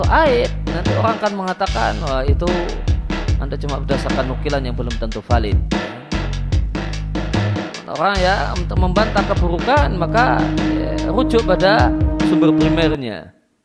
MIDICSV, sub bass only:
0, 0, Header, 1, 2, 480
1, 0, Start_track
1, 0, Tempo, 810811
1, 22, Time_signature, 4, 2, 24, 8
1, 7665, End_track
2, 0, Start_track
2, 0, Title_t, "Sub bass"
2, 0, Program_c, 0, 38
2, 25, Note_on_c, 0, 32, 96
2, 482, Note_off_c, 0, 32, 0
2, 508, Note_on_c, 0, 44, 105
2, 617, Note_off_c, 0, 44, 0
2, 989, Note_on_c, 0, 32, 77
2, 1225, Note_on_c, 0, 27, 101
2, 1234, Note_off_c, 0, 32, 0
2, 1922, Note_off_c, 0, 27, 0
2, 1945, Note_on_c, 0, 32, 99
2, 2882, Note_off_c, 0, 32, 0
2, 2908, Note_on_c, 0, 27, 92
2, 3016, Note_off_c, 0, 27, 0
2, 3628, Note_on_c, 0, 30, 98
2, 3838, Note_off_c, 0, 30, 0
2, 3865, Note_on_c, 0, 32, 95
2, 4322, Note_off_c, 0, 32, 0
2, 4350, Note_on_c, 0, 44, 106
2, 4458, Note_off_c, 0, 44, 0
2, 4828, Note_on_c, 0, 32, 76
2, 5038, Note_off_c, 0, 32, 0
2, 5070, Note_on_c, 0, 32, 91
2, 5178, Note_off_c, 0, 32, 0
2, 5192, Note_on_c, 0, 30, 82
2, 5522, Note_off_c, 0, 30, 0
2, 5547, Note_on_c, 0, 32, 93
2, 5656, Note_off_c, 0, 32, 0
2, 5786, Note_on_c, 0, 32, 93
2, 6723, Note_off_c, 0, 32, 0
2, 6748, Note_on_c, 0, 27, 95
2, 6856, Note_off_c, 0, 27, 0
2, 7471, Note_on_c, 0, 30, 93
2, 7665, Note_off_c, 0, 30, 0
2, 7665, End_track
0, 0, End_of_file